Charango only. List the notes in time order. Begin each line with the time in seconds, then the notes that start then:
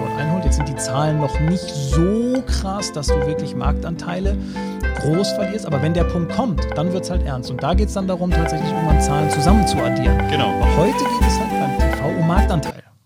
0.03 E4 C5 A5
0.17 E4 A4 C5 E5 A5
0.46 E4 C5 E5 A5
0.60 E4 C5 A5
0.76 E4 A4 C5 E5 A5
1.04 E4 F4 A4 C5 E5 A5
1.20 E4 C5 A5
1.34 A4 C5
1.92 B4 D5
2.79 A4 C5
3.08 G4 B4
4.55 F4 A4
4.83 G4 C5
5.13 C5 E5
5.42 C5 E5
5.71 G4 C5
6.00 B4 D5
6.29 C5 E5
6.58 A4 C5
8.32 E4 G4 C5 E5 G5
8.60 E4 C5 E5 G5
8.74 E4 C5 G5
8.89 E4 G4 C5 E5 G5
9.18 E4 C5 E5 G5
9.33 E4 C5 G5
9.46 E4 G4 C5 E5 G5
9.75 E4 C5 E5 G5
9.90 E4 C5 G5
10.05 G4 B4 D5 G5 B5
10.34 B4 D5 G5 B5
10.49 B4 D5 B5
10.63 G4 B4 D5 G5 B5
10.92 B4 D5 G5 B5
11.07 B4 D5 B5
11.21 G4 B4 D5 G5 B5
11.50 B4 D5 G5 B5
11.65 B4 D5 B5
11.79 E4 A4 C5 E5 A5
12.08 E4 A4 E5 A5
12.22 E4 A4 A5
12.35 E4 A4 C5 E5 A5
12.64 E4 A4 E5 A5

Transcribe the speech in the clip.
dort einholt. Jetzt sind die Zahlen noch nicht so krass, dass du wirklich Marktanteile groß verlierst. Aber wenn der Punkt kommt, dann wird es halt ernst. Und da geht es dann darum, tatsächlich irgendwann Zahlen zusammen zu addieren. Genau. Aber heute geht es halt beim TV um Marktanteil.